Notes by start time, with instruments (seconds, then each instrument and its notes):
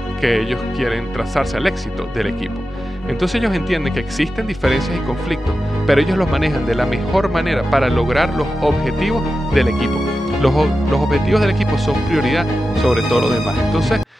Already playing: detuned saw bass F#1, analog synth pad F#3 C#4 A#4 C#5, viola section F#4
0.05 cello section F#2, viola section A#3, synth arpeggio sound F#4
0.31 cello section F#2, viola section F#3, synth arpeggio sound C#4
0.59 cello section F#2, synth arpeggio sound F#3, viola section A#3
0.87 cello section F#2, synth arpeggio sound A#3, viola section A#3
1.14 cello section F#2, viola section F#3, synth arpeggio sound C#4
1.40 cello section F#2, synth arpeggio sound F#3, viola section A#3, taiko
1.67 cello section F#2, viola section A#3, synth arpeggio sound F#4
1.94 cello section F#2, viola section F#3, synth arpeggio sound C#4
2.22 cello section F#2, synth arpeggio sound F#3, viola section A#3
2.49 cello section F#2, viola section A#3, synth arpeggio sound A#3
2.76 cello section F#2, viola section F#3, synth arpeggio sound C#4
3.03 detuned saw bass F#1, cello section F#2, synth arpeggio sound F#3, analog synth pad F#3 C#4 A#4 C#5, viola section A#3 F#4
3.30 cello section F#2, viola section A#3, synth arpeggio sound F#4
3.57 cello section F#2, viola section F#3, synth arpeggio sound C#4
3.83 cello section F#2, synth arpeggio sound F#3, viola section A#3, violin section F#5
4.11 cello section F#2, synth arpeggio sound A#3, viola section A#3
4.38 cello section F#2, viola section F#3, synth arpeggio sound C#4
4.63 detuned saw bass G#1, double bass section G#1, cello section G#2, trombone section D#3 G#3, viola section D#3 D#4, analog synth pad D#3 B3 G#4 D#5, synth arpeggio sound G#3, french horn section B3 D#4, violin section G#4 B4 B5, taiko
4.92 viola section D#3 D#4, synth arpeggio sound D#4, violin section G#4 B4
5.19 viola section D#3 D#4, synth arpeggio sound D#4, violin section G#4 B4
5.45 double bass section G#1, cello section G#2, viola section D#3 D#4, synth arpeggio sound G#3, violin section G#4 B4, taiko
5.73 viola section D#3 D#4, synth arpeggio sound B3, violin section G#4 B4
6.00 viola section D#3 D#4, synth arpeggio sound B3, violin section G#4 B4
6.26 double bass section G#1, cello section G#2, viola section D#3 D#4, synth arpeggio sound G#3, violin section G#4 B4 G#5, taiko
6.53 viola section D#3 D#4, synth arpeggio sound D#4, violin section G#4 B4 F5
6.80 viola section D#3 D#4, synth arpeggio sound D#4, violin section G#4 B4
7.07 double bass section G#1, cello section G#2, viola section D#3 D#4, synth arpeggio sound G#3, violin section G#4 B4 D#5, taiko
7.35 viola section D#3 D#4, synth arpeggio sound B3, violin section G#4 B4
7.61 viola section D#3 D#4, synth arpeggio sound B3, violin section G#4 B4 G#5
7.89 detuned saw bass D#1, double bass section D#2, cello section D#2, viola section D#3 D#4, trombone section D#3 G3, synth arpeggio sound D#3, analog synth pad A#3 A#4, french horn section A#3 D#4, violin section G4 A#4 G5, taiko
8.16 viola section D#3 D#4, synth arpeggio sound A#3, violin section G4 A#4
8.44 viola section D#3 D#4, synth arpeggio sound A#3, violin section G4 A#4
8.70 double bass section D#2, cello section D#2, viola section D#3 D#4, synth arpeggio sound D#3, violin section G4 A#4 A#5, taiko
8.97 viola section D#3 D#4, synth arpeggio sound G3, violin section G4 A#4
9.24 viola section D#3 D#4, synth arpeggio sound G3, violin section G4 A#4
9.51 double bass section C#2, cello section C#2, detuned saw bass C#2, synth arpeggio sound C#3, trombone section C#3 G#3, analog synth pad F3 C#4 G#4 C#5, viola section G#3 F4, french horn section C#4 F4, violin section G#4 C#5 C#6, taiko
9.78 synth arpeggio sound G#3, viola section G#3 F4, violin section G#4 C#5
10.06 synth arpeggio sound G#3, viola section G#3 F4, violin section G#4 C#5
10.32 cello section C#2, double bass section C#2, synth arpeggio sound C#3, viola section G#3 F4, violin section G#4 C#5 F5, taiko
10.60 synth arpeggio sound F3, viola section G#3 F4, violin section G#4 C#5
10.86 synth arpeggio sound F3, viola section G#3 F4, violin section G#4 C#5 A#5
11.13 detuned saw bass G#1, double bass section G#1, cello section G#2, analog synth pad D#3 B3 D#5, trombone section D#3 G#3, synth arpeggio sound G#3, viola section B3 D#4, french horn section B3 D#4, violin section G#4 D#5 G#5, taiko
11.40 viola section B3 D#4, synth arpeggio sound D#4, violin section G#4 D#5
11.68 viola section B3 D#4, synth arpeggio sound D#4, violin section G#4 D#5
11.94 double bass section G#1, cello section G#2, synth arpeggio sound G#3, viola section B3 D#4, violin section G#4 D#5, taiko
12.21 synth arpeggio sound B3, viola section B3 D#4, violin section G#4 D#5
12.48 synth arpeggio sound B3, viola section B3 D#4, violin section G#4 D#5
12.75 double bass section G#1, cello section G#2, synth arpeggio sound G#3, viola section B3 D#4, violin section G#4 D#5 D#6, taiko
13.02 viola section B3 D#4, synth arpeggio sound D#4, violin section G#4 D#5
13.29 viola section B3 D#4, synth arpeggio sound D#4, violin section G#4 D#5
13.56 double bass section G#1, cello section G#2, synth arpeggio sound G#3, viola section B3 D#4, violin section G#4 D#5 G#5, taiko
13.84 viola section B3 D#4, synth arpeggio sound B3, violin section G#4 D#5, taiko low-mid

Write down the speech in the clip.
que ellos quieren trazarse al éxito del equipo. Entonces ellos entienden que existen diferencias y conflictos, pero ellos los manejan de la mejor manera para lograr los objetivos del equipo. Los, los objetivos del equipo son prioridad sobre todo lo demás. Entonces,